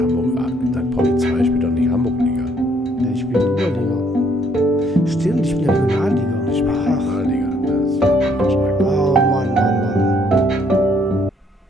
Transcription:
felt piano
Already playing: E2 B2 B3 A4 B4
0.23 C3
0.62 B2
0.99 E2 G4
1.39 B3
1.78 B2
2.19 B3
2.57 C4
2.98 B2
3.34 G2 B4
3.76 D3
4.15 B3
4.54 D3 A4
4.96 E3
5.32 D3
5.69 G2 G4
6.10 B3
6.48 D3
6.86 B3
7.24 C4
7.63 D3
8.02 C2 D5
8.40 G2 C5
8.80 G3
9.16 G2 G5
9.56 A2 F#5
9.95 G2
10.31 C2 E5
10.70 G3 D5
11.11 G2

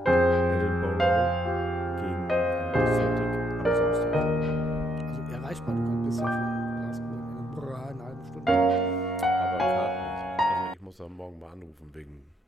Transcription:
grand piano
0.06 F2 G#4 C5
1.00 C5 F5
1.45 F4 G4
2.30 C5 D#5
2.74 A#1 F4 G4 G#4 C5
3.65 A#4 D5
4.13 D#2 A#4 D#5
5.67 A#2
6.18 D#5 G5
6.24 D6 G6
8.47 F#2 A#4 C#5 F5
9.23 F#5
9.60 F#3 C#5 F5 G#5
10.39 A#5

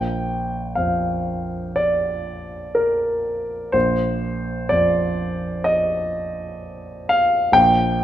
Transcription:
grand piano
Already playing: A#1 G5
0.75 F2 F5
1.76 D5
2.75 A#4
3.72 A#1 C5
4.69 F2 D5
5.64 D#5
7.09 F5
7.52 A#1 G5

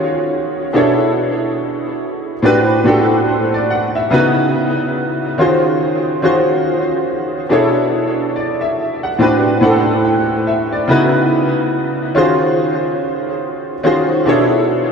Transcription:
grand piano
Already playing: D#3 C#4 F4 F#4 G#4 C5 C#5
0.73 B2 D4 E4 G#4 A4 C#5
2.42 A2 C4 D4 F#4 G4 B4
2.84 A2 C4 D4 F#4 G4 A4
3.28 C5
3.54 D5
3.70 F#5
3.95 E5
4.10 C#3 B3 D#4 E4 F#4 B4
5.38 D#3 C#4 F4 F#4 G#4 C5
6.22 D#3 C#4 F4 F#4 G#4 C5
7.49 B2 D4 E4 G#4 A4 C#5
8.36 D5
8.61 E5
9.03 F#5
9.18 A2 C4 D4 F#4 G4 B4
9.61 A2 C4 D4 G4 A4 F#5
10.05 G5
10.47 E5
10.72 D5
10.88 C#3 B3 D#4 E4 F#4 B4
12.15 D#3 C#4 F4 F#4 G#4 C5
13.83 D#3 C#4 F4 F#4 G#4 C5
14.26 B2 D4 E4 G#4 A4 C#5

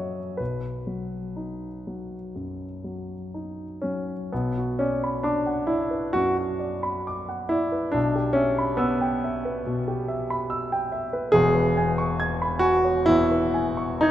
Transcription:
grand piano
Already playing: F#2 F#3 C#4 C#5 D#5 E5 F#5
0.37 B1 B4
0.87 F#3
1.36 D#4
1.87 F#3
2.36 F#2
2.84 F#3
3.34 D#4
3.82 F#3 C#4
4.32 B1 B3
4.58 F#4
4.79 C#4 D5
5.04 B5
5.23 D4 D6
5.46 F#5
5.67 E4 D5
5.91 B4
6.13 F#2 F#4
6.59 D5
6.83 B5
7.07 D6
7.29 F#5
7.49 E4 D5
7.72 B4
7.92 B1 D4
8.15 G4
8.33 C#4 E5
8.58 B5
8.77 B3 E6
9.01 G5
9.24 E5
9.45 B4
9.66 B2
9.88 G4
10.08 E5
10.30 B5
10.50 E6
10.72 G5
10.92 E5
11.13 B4
11.32 E1 E2 G#4
11.55 B4
11.77 G#5
11.98 C#6
12.20 G#6
12.42 B5
12.59 F#4 G#5
12.85 C#5
13.06 E2 E4
13.31 B4
13.54 G#5
13.77 C#6
14.01 D#4 G#6

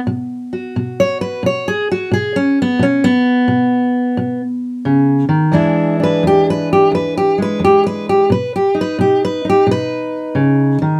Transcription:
steel-string acoustic guitar
0.07 B2
0.53 F#4
0.76 B2
1.00 C#5
1.21 B4
1.43 B2 C#5
1.68 G#4
1.92 F#4
2.12 B2 G#4
2.36 C#4
2.62 B3
2.79 B2 C#4
3.04 B3
3.48 B2
4.17 B2
4.85 C#3
5.29 D#3
5.52 E2 E3 G#3 D4 E4
6.00 D4 B4
6.23 E2
6.27 G4
6.50 B4
6.73 G4
6.92 E2 B4
7.18 G4
7.38 G#3
7.42 B4
7.59 E2
7.64 G4
7.87 B4
8.09 G4
8.30 B2 B4
8.56 G4
8.75 D#4
8.81 B4
8.99 B2 G4
9.25 B4
9.45 D#4
9.49 G4
9.67 B2
9.71 B4
10.35 C#3
10.82 D#3

